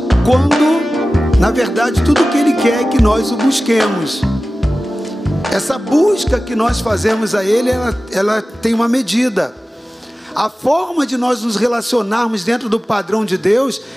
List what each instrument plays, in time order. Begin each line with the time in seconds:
Already playing: tine electric piano A#3 C4 D4 F4 G#4
0.11 slap bass A#1, kick, clap, closed hi-hat
0.32 slap bass F2, closed hi-hat
0.52 lead electric guitar D4, clap, closed hi-hat
0.73 closed hi-hat
0.92 tine electric piano A#3 C4 D#4 F4 G4, closed hi-hat
1.14 slap bass D#2, closed hi-hat
1.34 kick, closed hi-hat
1.55 closed hi-hat
1.76 closed hi-hat
1.97 slap bass D#2, closed hi-hat
2.17 lead electric guitar F4, clap, closed hi-hat
2.38 closed hi-hat
2.56 tine electric piano A3 C4 D4 D#4 G4, closed hi-hat
2.79 closed hi-hat
2.99 kick, closed hi-hat
3.20 closed hi-hat
3.40 clap, closed hi-hat
3.61 closed hi-hat
3.81 clap, closed hi-hat
4.02 closed hi-hat
4.22 slap bass C2, closed hi-hat
4.43 closed hi-hat
4.62 slap bass G1, tine electric piano G3 A#3 D4 F4 A4, kick, closed hi-hat
4.84 closed hi-hat
5.05 closed hi-hat
5.25 slap bass G1, closed hi-hat
5.46 clap, closed hi-hat
5.67 closed hi-hat
5.86 tine electric piano A#3 C4 D4 F4 G#4, closed hi-hat
6.08 closed hi-hat
6.27 kick, closed hi-hat
6.49 closed hi-hat
6.69 slap bass A#1, kick, clap, closed hi-hat
6.90 slap bass F2, closed hi-hat
7.10 clap, closed hi-hat
7.31 closed hi-hat
7.50 tine electric piano A#3 C4 D#4 F4 G4, closed hi-hat
7.72 slap bass D#2, closed hi-hat
7.92 kick, closed hi-hat
8.13 closed hi-hat
8.33 closed hi-hat
8.54 slap bass D#2, closed hi-hat
8.74 clap, closed hi-hat
8.96 closed hi-hat
9.14 tine electric piano A3 C4 D4 D#4 G4, closed hi-hat
9.37 closed hi-hat
9.56 kick, closed hi-hat
9.77 slap bass C2, closed hi-hat
9.98 clap, closed hi-hat
10.18 slap bass A#1, closed hi-hat
10.38 slap bass F2, tine electric piano A#3 C4 D4 F4 A4, clap, closed hi-hat
10.59 closed hi-hat
10.80 closed hi-hat
11.00 closed hi-hat